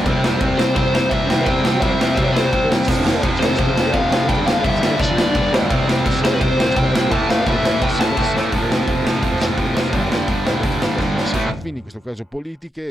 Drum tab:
CC |--------|--------|x-------|--------|
RD |x-x-x-x-|x-x-x-x-|--x-x-x-|x-x-x-x-|
HH |--------|--------|--------|--------|
SD |-o-o-o-o|-o-o-o-o|-o-o-o-o|-o-o-o-o|
BD |o-o-o-o-|o-o-o-o-|o-o-o-o-|o-o-o-o-|

CC |--------|--------|--------|--------|
RD |x-x-x-x-|x-x-x-x-|--------|--------|
HH |--------|--------|o-o-o-o-|o-o-o---|
SD |-o-o-o-o|-o-o-o-o|-o-o-o-o|-o-o-ooo|
BD |o-o-o-o-|o-o-o-o-|o-o-o-o-|o-o-o-o-|

CC |x-------|
RD |--------|
HH |--------|
SD |--------|
BD |o-------|